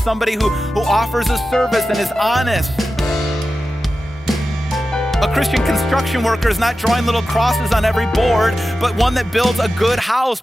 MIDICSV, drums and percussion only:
0, 0, Header, 1, 2, 480
1, 0, Start_track
1, 0, Key_signature, 0, "major"
1, 0, Tempo, 859968
1, 228, Time_signature, 6, 3, 24, 8
1, 5583, End_track
2, 0, Start_track
2, 0, Title_t, "Drums"
2, 227, Note_on_c, 9, 36, 109
2, 227, Note_on_c, 9, 42, 82
2, 283, Note_off_c, 9, 36, 0
2, 283, Note_off_c, 9, 42, 0
2, 465, Note_on_c, 9, 42, 47
2, 521, Note_off_c, 9, 42, 0
2, 706, Note_on_c, 9, 36, 88
2, 708, Note_on_c, 9, 42, 75
2, 762, Note_off_c, 9, 36, 0
2, 764, Note_off_c, 9, 42, 0
2, 959, Note_on_c, 9, 38, 55
2, 1015, Note_off_c, 9, 38, 0
2, 1079, Note_on_c, 9, 38, 58
2, 1135, Note_off_c, 9, 38, 0
2, 1314, Note_on_c, 9, 45, 62
2, 1370, Note_off_c, 9, 45, 0
2, 1429, Note_on_c, 9, 43, 96
2, 1485, Note_off_c, 9, 43, 0
2, 1555, Note_on_c, 9, 38, 93
2, 1611, Note_off_c, 9, 38, 0
2, 1667, Note_on_c, 9, 49, 111
2, 1668, Note_on_c, 9, 36, 127
2, 1723, Note_off_c, 9, 49, 0
2, 1724, Note_off_c, 9, 36, 0
2, 1907, Note_on_c, 9, 53, 42
2, 1962, Note_off_c, 9, 53, 0
2, 2146, Note_on_c, 9, 36, 92
2, 2147, Note_on_c, 9, 53, 49
2, 2202, Note_off_c, 9, 36, 0
2, 2202, Note_off_c, 9, 53, 0
2, 2387, Note_on_c, 9, 53, 82
2, 2394, Note_on_c, 9, 38, 108
2, 2443, Note_off_c, 9, 53, 0
2, 2450, Note_off_c, 9, 38, 0
2, 2628, Note_on_c, 9, 53, 45
2, 2633, Note_on_c, 9, 38, 34
2, 2684, Note_off_c, 9, 53, 0
2, 2689, Note_off_c, 9, 38, 0
2, 2866, Note_on_c, 9, 53, 39
2, 2867, Note_on_c, 9, 36, 108
2, 2921, Note_off_c, 9, 53, 0
2, 2923, Note_off_c, 9, 36, 0
2, 3105, Note_on_c, 9, 53, 67
2, 3107, Note_on_c, 9, 36, 125
2, 3161, Note_off_c, 9, 53, 0
2, 3163, Note_off_c, 9, 36, 0
2, 3345, Note_on_c, 9, 53, 41
2, 3401, Note_off_c, 9, 53, 0
2, 3586, Note_on_c, 9, 36, 90
2, 3587, Note_on_c, 9, 53, 46
2, 3642, Note_off_c, 9, 36, 0
2, 3643, Note_off_c, 9, 53, 0
2, 3832, Note_on_c, 9, 53, 79
2, 3839, Note_on_c, 9, 38, 125
2, 3888, Note_off_c, 9, 53, 0
2, 3895, Note_off_c, 9, 38, 0
2, 4073, Note_on_c, 9, 53, 47
2, 4129, Note_off_c, 9, 53, 0
2, 4309, Note_on_c, 9, 36, 106
2, 4309, Note_on_c, 9, 53, 39
2, 4365, Note_off_c, 9, 36, 0
2, 4365, Note_off_c, 9, 53, 0
2, 4548, Note_on_c, 9, 36, 119
2, 4550, Note_on_c, 9, 53, 69
2, 4604, Note_off_c, 9, 36, 0
2, 4606, Note_off_c, 9, 53, 0
2, 4785, Note_on_c, 9, 53, 42
2, 4841, Note_off_c, 9, 53, 0
2, 5027, Note_on_c, 9, 36, 92
2, 5028, Note_on_c, 9, 53, 44
2, 5082, Note_off_c, 9, 36, 0
2, 5084, Note_off_c, 9, 53, 0
2, 5267, Note_on_c, 9, 53, 76
2, 5274, Note_on_c, 9, 38, 110
2, 5322, Note_off_c, 9, 53, 0
2, 5330, Note_off_c, 9, 38, 0
2, 5510, Note_on_c, 9, 53, 48
2, 5515, Note_on_c, 9, 38, 35
2, 5566, Note_off_c, 9, 53, 0
2, 5571, Note_off_c, 9, 38, 0
2, 5583, End_track
0, 0, End_of_file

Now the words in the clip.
somebody who, who offers a service and is honest a Christian construction worker is not drawing little crosses on every board, but one that builds a good house